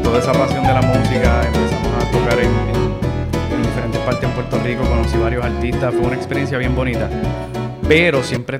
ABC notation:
X:1
M:4/4
L:1/8
Q:"Swing" 1/4=200
K:Emix
V:1 name="Steel-string acoustic guitar"
(3d e d c f =g e (3c A B | c B ^A =A G A ^A B | c4 z2 A2 | [K:A] c2 c d e2 c2 |
c B2 z4 z | z8 | z6 B z |]
V:2 name="Steel-string acoustic guitar"
[E,=G,DEB] z [E,G,DEB] z [C,E,A,C=G] z [C,E,A,CG] [A,CG] | [D,F,A,CF] z [D,F,A,CF] z [D,F,A,CF] z [D,F,A,CF] [A,CF] | [D,F,B,FG] z [D,F,B,FG] z [E,B,DG] z [E,B,DG] [B,DG] | [K:A] [C,E,A,CG] z [C,E,A,CG] z [C,E,A,CG] z [C,E,A,CG] [A,CG] |
[C,G,B,^EG] z [C,G,B,EG] z [C,G,B,EG] z [C,G,B,EG] [B,EG] | [C,E,A,CF] z [C,E,A,CF] z [C,E,A,CF] z [C,E,A,CF] [A,CF] | [B,,F,A,DF] z [B,,F,A,DF] z [E,B,DG] z [E,B,DG] [B,DG] |]
V:3 name="Upright bass" clef=bass
E,,4 A,,,4 | D,,4 A,,,4 | G,,,4 E,,,4 | [K:A] A,,,4 E,,,4 |
C,,4 D,,2 ^E,,2 | F,,4 C,,4 | B,,,4 E,,4 |]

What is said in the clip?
toda esa pasión de la música, empezamos a tocar en, en- en diferentes partes en Puerto Rico, conocí varios artistas, fue una experiencia bien bonita. Pero siempre